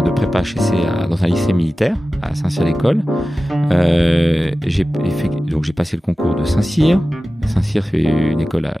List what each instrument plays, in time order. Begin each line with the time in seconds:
Already playing: grand piano G3 A#3 C#4 D#4 F4
0.06 upright bass C#3
0.25 upright bass C3
0.38 upright bass A#2
0.56 upright bass G#2, grand piano G3 A#3 C#4 D#4 F4
0.69 upright bass G2
1.30 grand piano G#3 A#3 C4 D4 F4
1.95 upright bass D3
2.13 upright bass C#3
2.25 upright bass D3
2.56 grand piano G#3 A#3 C4 D4 F4
2.75 upright bass D3
3.07 grand piano G#3 A#3 C4 D4 F4
3.19 upright bass D3
3.37 upright bass C#3
3.50 upright bass D3
3.99 upright bass D3
4.43 upright bass D3
4.62 upright bass C#3
4.75 upright bass D3
4.94 grand piano G#3 A#3 C4 D4 F4
5.24 upright bass D3
6.18 grand piano G#3 A#3 C4 D4 F4
6.48 upright bass F2
6.61 upright bass G#2
6.80 upright bass C3, grand piano G#3 A#3 C4 D4 F4
6.92 upright bass D3
7.12 upright bass C3
7.24 upright bass A#2
7.43 upright bass A2
7.55 upright bass G#2
8.04 grand piano G#3 A#3 C4 D4 F4